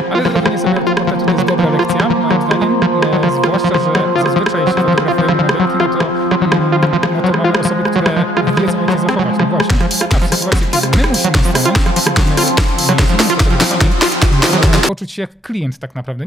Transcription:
Already playing: F3 A#3 F4 C5 C6
0.15 F4
0.25 F3, cross-stick
0.35 F3
0.46 F3, cross-stick
0.66 F#3
0.76 cross-stick
0.87 F4
0.97 cross-stick
1.07 F3
1.28 F#3, cross-stick
1.38 F#3
1.48 cross-stick
1.59 F3
1.79 F4, cross-stick
1.89 F3
2.00 F3, cross-stick
2.10 F3
2.31 F#3, cross-stick
2.51 cross-stick
2.61 G#3
2.82 F3, cross-stick
3.02 cross-stick
3.13 F#3 C4
3.23 F3, cross-stick
3.43 F4, cross-stick
3.54 F3
3.64 F3
3.74 F3, cross-stick
3.95 F#3, cross-stick
4.15 F4
4.26 cross-stick
4.36 F3
4.46 cross-stick
4.67 F#3
4.77 F#3, cross-stick
4.87 F3
4.98 cross-stick
5.08 F4
5.18 F3
5.28 F3, cross-stick
5.39 F3
5.49 cross-stick
5.59 F#3
5.80 F4, cross-stick
6.00 F3, cross-stick
6.31 F#3, cross-stick
6.41 F#3 G#3
6.52 F3, cross-stick
6.72 F4
6.83 F3, cross-stick
6.93 F3
7.03 F3, cross-stick
7.24 F#3
7.34 cross-stick
7.44 F4
7.55 cross-stick
7.65 F3
7.85 cross-stick
7.96 F#3
8.06 F#3, cross-stick
8.16 F3
8.37 F4, cross-stick
8.47 F3
8.57 F3, cross-stick
8.67 F3
8.88 F#3, cross-stick
9.09 C4, cross-stick
9.19 F#3
9.39 F3, cross-stick
9.60 cross-stick
9.70 F3 F#3 C4, kick, snare, closed hi-hat, riser
9.80 F3, cross-stick, closed hi-hat
9.91 open hi-hat
10.01 F4, cross-stick
10.11 F3, kick, snare, closed hi-hat
10.22 F3, closed hi-hat
10.32 F3, cross-stick, open hi-hat
10.42 closed hi-hat
10.52 F#3, kick, cross-stick, snare, closed hi-hat
10.63 closed hi-hat
10.73 F4, open hi-hat
10.83 cross-stick, closed hi-hat
10.93 F3, kick, snare, closed hi-hat
11.04 cross-stick, closed hi-hat
11.14 open hi-hat
11.24 F#3, closed hi-hat
11.35 F#3, kick, cross-stick, snare, closed hi-hat
11.45 F3, closed hi-hat
11.55 cross-stick, open hi-hat
11.65 F4, closed hi-hat
11.76 F3, kick, snare, closed hi-hat
11.86 F3, cross-stick, closed hi-hat
11.96 F3, open hi-hat
12.07 cross-stick, closed hi-hat
12.17 F#3, kick, snare, closed hi-hat
12.27 closed hi-hat
12.37 F4, cross-stick, open hi-hat
12.48 closed hi-hat
12.58 F3, kick, cross-stick, snare, closed hi-hat
12.68 closed hi-hat
12.78 open hi-hat
12.89 F#3, cross-stick, closed hi-hat
12.99 F#3, kick, snare, closed hi-hat
13.09 F3, closed hi-hat
13.20 snare, open hi-hat
13.30 F4, closed hi-hat
13.40 F3, kick, snare, closed hi-hat
13.50 F3, closed hi-hat
13.61 F3, snare, open hi-hat
13.71 closed hi-hat
13.81 F#3, kick, snare, closed hi-hat
13.91 closed hi-hat
14.02 F4, snare, open hi-hat
14.12 closed hi-hat
14.22 F3, kick, snare, closed hi-hat
14.33 closed hi-hat
14.43 snare, open hi-hat
14.53 F#3, closed hi-hat
14.63 F#3, kick, snare, closed hi-hat
14.74 F3, snare, closed hi-hat
14.84 snare, open hi-hat

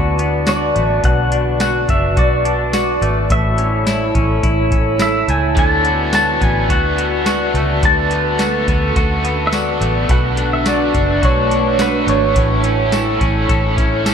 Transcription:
Already playing: D2 D3 A3 B3 D4 E4 F#4 B4 D5 A5
0.19 B3 D4, closed hi-hat
0.47 F#4 D5, snare, closed hi-hat, tambourine
0.76 A1 A3, closed hi-hat
1.04 B1 B2 F#4 D5 F#5, kick, closed hi-hat
1.32 D4, closed hi-hat
1.60 F#4 F#5, snare, closed hi-hat, tambourine
1.89 F#1 D4 E5, kick, closed hi-hat
2.17 B1 F#4 D5, kick, closed hi-hat
2.45 D4, closed hi-hat
2.73 F#4, snare, closed hi-hat, tambourine
3.01 G#1 A3, closed hi-hat
3.30 A1 A2 E4 A4 C#5 E5 A5, kick, closed hi-hat
3.58 C#4, closed hi-hat
3.87 E4, snare, closed hi-hat, tambourine
4.15 A1 C#4, kick, closed hi-hat
4.43 A1 E4, kick, closed hi-hat
4.72 C#4, kick, closed hi-hat
4.99 E4 E5, snare, closed hi-hat, tambourine
5.28 C#2 A3 G#5, closed hi-hat
5.55 D2 D3 A3 B3 F#4 B4 D5 A5, kick, closed hi-hat
5.83 B3 F#4, closed hi-hat
5.88 A3
6.12 D3 A3 B3 A5, snare, closed hi-hat, tambourine
6.16 F#4
6.40 A1 B3 F#4 G#5, kick, closed hi-hat
6.45 A3
6.69 D2 D3 A3 B3 F#4 F#5, kick, closed hi-hat
6.96 B3 F#4, closed hi-hat
7.01 A3
7.25 D3 A3 B3, snare, closed hi-hat, tambourine
7.30 F#4
7.53 C#2 B3 F#4, closed hi-hat
7.58 A3
7.82 D2 D3 A3 B3 F#4 A4 A5, kick, closed hi-hat
8.10 B3 F#4, closed hi-hat
8.14 A3
8.38 D3 A3 B3, snare, closed hi-hat, tambourine
8.43 F#4
8.59 C#4
8.67 D2 B3 F#4, kick, closed hi-hat
8.71 A3
8.95 D2 D3 A3 B3 F#4, kick, closed hi-hat
9.23 B3 F#4, closed hi-hat
9.28 A3
9.47 E5
9.51 D3 A3 B3 D5, snare, closed hi-hat, tambourine
9.56 F#4
9.80 A1 B3 F#4, closed hi-hat
9.84 A3
10.08 B1 B2 F#3 A3 D4 F#4 F#5, kick, closed hi-hat
10.36 D4 F#4, closed hi-hat
10.40 A3
10.53 E5
10.64 F#3 A3 D4 D5, snare, closed hi-hat, tambourine
10.69 F#4
10.85 F#4
10.93 F#1 D4 F#4, kick, closed hi-hat
10.97 A3
11.22 B1 B2 F#3 A3 D4 F#4 C#5, kick, closed hi-hat
11.49 D4 F#4, closed hi-hat
11.54 A3
11.78 F#3 A3 D4 B4, snare, closed hi-hat, tambourine
11.82 F#4
12.06 G#1 D4 F#4 C#5, closed hi-hat
12.11 A3
12.35 A1 A2 E3 A3 C#4 E4 A4 C#5, kick, closed hi-hat
12.63 C#4 E4, closed hi-hat
12.67 A3
12.91 E3 A3 C#4 A4, snare, closed hi-hat, tambourine
12.96 E4
13.20 A1 C#4 E4, kick, closed hi-hat
13.24 A3
13.48 A1 A2 E3 A3 C#4 E4 A4, kick, closed hi-hat
13.76 C#4 E4, kick, closed hi-hat
13.81 A3
14.04 E3 A3 C#4 A4, snare, closed hi-hat, tambourine
14.09 E4

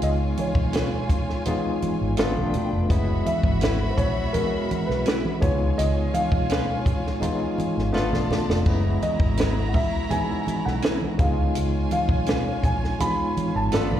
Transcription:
Already playing: G#3 B3 D#4 F4 C#5 G#5
0.02 C#2 D#5, closed hi-hat
0.37 C#5, closed hi-hat, high conga
0.55 B1, kick, high conga
0.73 C#4 F4 B4, snare, closed hi-hat
1.09 A#1, kick, closed hi-hat, high conga, low conga
1.29 snare
1.45 G#3 B3 D#4 F4, closed hi-hat, muted conga, high conga, low conga
1.82 muted fingered electric bass stroke, closed hi-hat, high conga
2.01 G#1
2.17 G1 A3 B3 D4 F4 A4 B4 G5, snare, closed hi-hat
2.37 B1, high conga
2.54 closed hi-hat, muted conga, low conga
2.73 F1
2.89 F#1 G#3 B3 C#4 E4 F#4 E5 B5, kick, closed hi-hat, muted conga
3.26 E5, closed hi-hat, muted conga, high conga
3.43 G#1, kick, high conga
3.61 C#4 E4 B4, snare, closed hi-hat, muted conga
3.90 C5
3.97 A#1 C#5, kick, closed hi-hat, muted conga, high conga, low conga
4.33 G#3 B3 C#4 F#4 A#4, closed hi-hat, muted conga, high conga, low conga
4.71 muted fingered electric bass stroke, closed hi-hat, muted conga, high conga
4.87 B1 B4, snare
5.06 C#4 E4 B4, snare, closed hi-hat
5.25 high conga
5.40 C#2 G#3 B3 D#4 F4 C#5 G#5, kick, closed hi-hat, muted conga, low conga
5.78 C#2 D#5, closed hi-hat, muted conga
6.14 F5, closed hi-hat, high conga
6.32 B1, kick, high conga
6.49 C#4 F4 B4, snare, closed hi-hat
6.86 A#1, kick, closed hi-hat, muted conga, high conga, low conga
7.06 snare
7.20 G#3 B3 D#4 F4, closed hi-hat, muted conga, high conga, low conga
7.58 muted fingered electric bass stroke, closed hi-hat, muted conga, high conga
7.77 G#1, snare
7.92 G1 A3 B3 D4 F4 A4 B4 D5 A5, snare, muted conga
8.13 B1, snare, high conga
8.31 snare, low conga
8.49 F1, snare
8.65 F#1 G#3 B3 C#4 E4 F#4 A#5, kick, splash, muted conga
9.02 D#5, closed hi-hat, high conga
9.20 G#1, kick, high conga
9.37 C#4 E4 B4, snare, closed hi-hat
9.68 F#5
9.74 A#1 E5, kick, open hi-hat, muted conga, high conga, low conga
10.09 G#3 B3 C#4 D#4 G#5, closed hi-hat, muted conga, high conga, low conga
10.19 E4
10.47 muted fingered electric bass stroke, closed hi-hat, muted conga, high conga
10.65 B1 F#5, snare
10.82 C#4 E4 B4, snare, closed hi-hat, muted conga
11.01 high conga
11.18 C#2 G#3 B3 D#4 F4 C#5 F5 G#5, kick, closed hi-hat, muted conga, low conga
11.55 C#2, closed hi-hat, muted conga
11.91 F5, closed hi-hat, muted conga, high conga
12.09 B1, kick, high conga
12.26 C#4 F4 B4, snare, closed hi-hat, muted conga
12.63 A#1 G#5, kick, closed hi-hat, high conga, low conga
12.84 snare
12.99 G#3 B3 D#4 F4 B5, closed hi-hat, muted conga, high conga, low conga
13.37 muted fingered electric bass stroke, closed hi-hat, muted conga, high conga
13.55 G#1 A5
13.72 G1 A3 B3 D4 F4 A4 B4 D5 B5, snare, closed hi-hat
13.91 B1, high conga

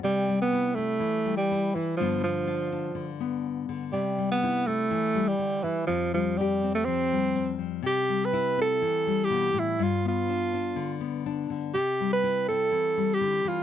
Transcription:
Already playing: G3
0.03 C3 G3
0.28 G3
0.41 B3
0.53 E4
0.75 A3 E4
1.00 E3
1.26 G3
1.37 G3
1.52 E4
1.75 E3
1.97 G2 D3 F3 B3
2.02 D4 F4
2.24 F3, muted nylon-string guitar stroke
2.47 F4
2.72 D4
2.95 D3
3.20 B3
3.69 D3
3.92 C3 G3
4.18 G3
4.32 B3
4.44 E4
4.66 A3 E4
4.91 E3
5.15 G3
5.28 G3
5.39 D3
5.63 E3
5.87 F2 F3
6.14 F3 G3
6.38 G3 G4
6.64 C4
6.75 A3
6.85 F3 C4
7.13 G3
7.36 C4
7.58 F3
7.82 C3 G4
8.09 G3
8.25 B4
8.33 E4
8.58 C4 A4
8.82 E3
9.07 G3
9.24 G4
9.30 B2
9.53 A2
9.59 E4
9.79 G2 F4
10.05 B3 F4
10.29 D4
10.54 D4
10.76 D3
11.01 B3
11.26 D4
11.50 D3
11.74 C3 G4
12.01 G3
12.12 B4
12.24 E4
12.48 C4 A4
12.71 E3
12.97 G3
13.14 G4
13.21 D3
13.45 E3 F4

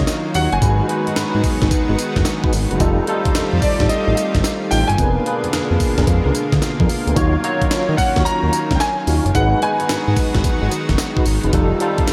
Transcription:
Already playing: D#3 F#3 A#3 C#4 D#4 F4 C#5 D#5
0.07 snare, closed hi-hat, tambourine
0.34 D#2 D#4 F4 F#4 C#5 F#5, open hi-hat, tambourine
0.52 F#1 G#5, closed hi-hat
0.61 G#1 G#3 B3 D#4 F#4 G#4 B4, kick, closed hi-hat, tambourine
0.89 G#3 D#4 F#4 B4, closed hi-hat
1.07 G#2, closed hi-hat
1.16 G#2, snare, closed hi-hat, tambourine
1.35 G#2
1.44 kick, open hi-hat, tambourine
1.61 G#1 D#4 F#4 G#4 B4, kick, snare, closed hi-hat
1.71 kick, closed hi-hat, tambourine
1.89 G#1 D#4 F#4 G#4 B4
1.99 closed hi-hat, tambourine
2.16 F#1, kick, snare, closed hi-hat
2.25 snare, closed hi-hat, tambourine
2.43 D#4 F#4 G#4 B4, kick
2.53 G#1, open hi-hat, tambourine
2.70 F#1 D#4 F#4 G#4 B4, closed hi-hat
2.80 F1 G3 A3 C4 D#4 F4 G4 A4, kick, closed hi-hat, tambourine
3.07 G3 D#4 F4 A4, closed hi-hat
3.25 F2, kick, closed hi-hat
3.35 F2, snare, closed hi-hat, tambourine
3.53 F2
3.62 D5, kick, open hi-hat, tambourine
3.80 A1 D#4 F4 G4 A4, kick, snare, closed hi-hat
3.89 D#5, closed hi-hat, tambourine
4.07 A1 D#4 F4 G4 A4
4.17 closed hi-hat, tambourine
4.35 G#1, kick, snare, closed hi-hat
4.44 snare, closed hi-hat, tambourine
4.71 A1 D#4 F4 G4 A4 G5, open hi-hat, tambourine
4.88 G1 G#5, closed hi-hat
4.98 F1 B2 D3 G#3 A#3 B3 D4 F4 G#4 A#4 B4, kick, closed hi-hat, tambourine
5.26 A#3 D4 G#4 B4, closed hi-hat
5.44 F2, closed hi-hat
5.53 F2, snare, closed hi-hat, tambourine
5.71 F2
5.80 kick, open hi-hat, tambourine
5.98 F1 B3 D4 G#4 A#4, kick, snare, closed hi-hat
6.07 F2, kick, closed hi-hat, tambourine
6.25 C#2 B3 D4 G#4 A#4
6.35 closed hi-hat, tambourine
6.52 D2, kick, snare, closed hi-hat
6.62 snare, closed hi-hat, tambourine
6.79 F2 B3 D4 G#4 A#4, kick
6.89 open hi-hat, tambourine
7.06 D2 B3 D4 G#4 A#4, closed hi-hat
7.16 D#2 D#3 F#3 C#4 D#4 F4 F#4 C#5, kick, closed hi-hat, tambourine
7.43 F#3 D#4 F4 C#5, closed hi-hat
7.62 D#3, kick, closed hi-hat
7.71 D#3, snare, closed hi-hat, tambourine
7.89 D#3
7.97 F#5, kick, open hi-hat, tambourine
8.16 D#2 D#4 F4 F#4 C#5, kick, snare, closed hi-hat
8.25 A#5, closed hi-hat, tambourine
8.43 D#2 D#4 F4 F#4 C#5
8.53 closed hi-hat, tambourine
8.71 C#2, kick, snare, closed hi-hat
8.75 G5
8.80 G#5, snare, closed hi-hat, tambourine
9.07 D#2 D#4 F4 F#4 C#5, open hi-hat, tambourine
9.25 F#1, closed hi-hat
9.35 G#1 D#3 F#3 G#3 B3 D#4 F#4 G#4 B4 F#5, kick, closed hi-hat, tambourine
9.62 G#3 D#4 F#4 B4 G#5, closed hi-hat
9.80 G#2, closed hi-hat
9.89 G#2, snare, closed hi-hat, tambourine
10.08 G#2
10.16 kick, open hi-hat, tambourine
10.35 G#1 D#4 F#4 G#4 B4, kick, snare, closed hi-hat
10.44 kick, closed hi-hat, tambourine
10.62 G#1 D#4 F#4 G#4 B4
10.71 closed hi-hat, tambourine
10.89 F#1, kick, snare, closed hi-hat
10.98 snare, closed hi-hat, tambourine
11.16 D#4 F#4 G#4 B4, kick
11.26 G#1, open hi-hat, tambourine
11.44 F#1 D#4 F#4 G#4 B4, closed hi-hat
11.53 F1 G3 A3 C4 D#4 F4 G4 A4, kick, closed hi-hat, tambourine
11.80 G3 D#4 F4 A4, closed hi-hat
11.98 F2, kick, closed hi-hat
12.07 F2, snare, closed hi-hat, tambourine

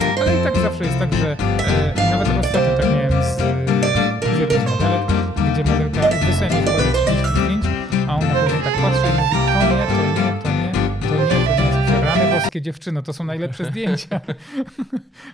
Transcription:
0.00 G2 A#4
0.17 C5
0.26 F2 F3 C4 E4 A4
0.54 E2 F3 C4 E4 A4
0.83 C2 F3 C4 E4 A4
1.12 A1 F3 C4 E4 A4
1.27 muted upright bass stroke
1.39 G1 D3 F3 B3 D4 G4
1.59 E5
1.67 F1 D3 F3 B3 D4 G4
1.95 G1 D3 F3 B3 D4 G4 F5
2.24 B1 D3 F3 B3 D4 G4
2.43 D5
2.50 C2 C3 G3 A#3 G4 C5
2.55 E4
2.79 D2 C3 G3 A#3 E4 G4
3.09 E2 C3 G3 A#3 E4 G4
3.37 F2 C3 G3 A#3 E4 G4
3.67 G2 D3 G3 A#3 D4 A4
3.83 D5
3.94 A2 D3 G3 A#3 D4 A4
4.22 A#2 D3 G3 A#3 D4 A#4
4.26 A4
4.39 muted upright bass stroke
4.50 G#2 D3 G3 A#3 D4 A4 A#4
4.66 C5
4.79 G2 D3 G3 A#3 D#4 G4
5.08 F2 D3 G3 A#3 D#4 G4
5.36 D#2 D3 G3 A#3 D#4 G4
5.64 D2 D3 G3 A#3 D#4 G4
5.93 G1 D3 F3 B3 D4 G4
6.02 D#5
6.11 E5
6.21 F1 D3 F3 B3 D4 G4
6.49 G1 D3 F3 B3 D4 G4 F5
6.66 D5
6.77 B1 D3 F3 B3 D4 G4 B4
6.94 C5
7.06 C2 C3 G3 C4 E4 G4 D5
7.24 E5
7.34 D2 C3 G3 C4 E4 G4
7.61 E2 C3 G3 C4 E4 G4
7.78 muted upright bass stroke
7.90 C2 C3 G3 C4 E4 G4
8.18 F1 F3 C4 D4
8.22 A4
8.34 C5
8.46 F3 C4 D4 A4 A#4
8.60 G#4
8.74 C2 A4
8.78 F3 C4 D4 A4
8.91 C5
9.03 F3 C4 D4 A4 F5
9.18 A5
9.32 C2 C3 G3 A#3 E4 G4 A#5
9.48 G5
9.60 C3 G3 A#3 E4 G4 E5
9.70 C5
9.80 A4
9.88 G2 C3 G3 A#3 E4 G4
10.16 C3 G3 A#3 E4 G4
10.45 G1 D3 F3 B3 D4 G4
10.73 G1 D3 F3 B3 D4 G4
11.01 A1 D3 F3 B3 D4 G4
11.18 C5
11.30 B1 D3 F3 B3 D4 G4 D5
11.46 E5
11.57 C2 C3 G3 A#3 E4 G4 D5
11.73 G4
11.87 C3 G3 A#3 E4 G4 A#4
12.03 D5
12.14 G1 C3 G3 A#3 E4 G4 E5
12.31 G5
12.44 C3 G3 A#3 E4 G4 A#5

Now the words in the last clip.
Ale i tak zawsze jest tak, tak, że e, nawet ostatnio tak miałem z z jedną z modelek, gdzie modelka, wysłałem jej chyba ze 30 zdjęć, a ona później tak patrzy i mówi, to nie, to nie, to nie, to nie, to nie. W rany boskie dziewczyno, to są najlepsze zdjęcia.